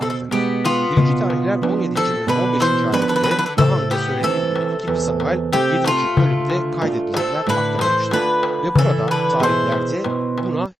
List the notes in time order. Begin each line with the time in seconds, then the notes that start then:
Already playing: B2
0.01 C4 A4
0.10 C4 A4
0.15 darbuka tek
0.31 B2 G#3 B3 G4, darbuka tek
0.48 darbuka tek
0.65 B3 F4, darbuka tek
0.81 darbuka tek
0.97 B2, darbuka dum
1.30 darbuka tek
1.61 F3 B3 D4, darbuka tek
1.79 darbuka tek
1.95 C3 A4, darbuka tek
2.27 B2 D3 B4, darbuka tek
2.60 E3 C5, darbuka tek
2.77 darbuka tek
2.92 D3 F3 B3 D4 B4, darbuka tek
2.99 D3 B4
3.08 D3 B4
3.16 D3 B4
3.23 D3 B4, darbuka tek
3.31 D3 B4
3.38 D3 B4
3.46 D3 B4
3.57 A2 C3 A4, darbuka dum
3.91 B3 G4, darbuka tek
4.21 C3 E3 A3 C4 A4, darbuka tek
4.40 darbuka tek
4.56 darbuka tek
4.87 E2, darbuka tek
5.20 darbuka tek
5.36 darbuka tek
5.52 C3 A3 C4 G4, darbuka tek
5.84 A3 F4, darbuka tek
6.17 D3, darbuka dum
6.50 darbuka tek
6.82 A3 D4 F4, darbuka tek
6.99 darbuka tek
7.14 C3 A4, darbuka tek
7.47 A2 D3 B4, darbuka tek
7.79 C5, darbuka tek
7.83 E3
7.95 darbuka tek
8.11 D3 A3 D4 F4 B4, darbuka tek
8.43 darbuka tek
8.75 E3 A4, darbuka dum
9.08 D3 B4, darbuka tek
9.24 darbuka tek
9.40 B2 E3 E4 G#4 C5, darbuka tek
9.57 darbuka tek
9.72 darbuka tek
9.89 darbuka tek
10.04 B2, darbuka tek
10.21 darbuka tek
10.38 darbuka tek
10.54 darbuka tek